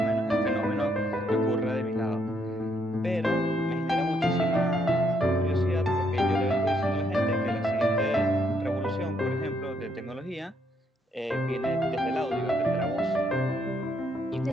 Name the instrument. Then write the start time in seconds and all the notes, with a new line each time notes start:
grand piano
Already playing: A2 C4 E4 E5
0.30 G#2 B3 E4 D5
0.47 C5
0.63 G#2 B4
0.80 D5
0.96 G#2 C5
1.13 B4
1.28 A2 C4 E4 A4
1.62 A2
1.95 A2
2.28 A2
2.60 A2
2.93 A2
3.25 E3 C4 G4 C5
3.58 E3
3.89 E3 G5
4.22 F3 C4 A4 F5
4.40 E5
4.55 F3 D5
4.73 F5
4.87 F3 E5
5.21 F#2 C4 A4 D5
5.54 F#2
5.86 F#2 A5
6.18 G2 B3 G4 G5
6.35 F5
6.50 G2 E5
6.67 G5
6.83 G2 D5
7.15 A2 C4 C5 D5
7.33 C5
7.48 A2 F5
7.64 E5
7.81 A2 D5
7.98 C5
8.14 G2 D4 G4 E5
8.50 G2
8.67 D5
8.84 G2 B4
9.19 C3 C4 G4 C5
11.30 C3 C5
11.48 G4
11.64 E3 E5
11.82 G4 F5
11.98 C4 G5
12.16 G4
12.31 B2 F5
12.49 D4 E5
12.65 F3 D5
12.81 D4 F5
12.98 G3 E5
13.15 D4 D5
13.31 C3 C5
13.49 E4
13.66 G3
13.83 E4
13.98 C4
14.15 E4
14.32 C3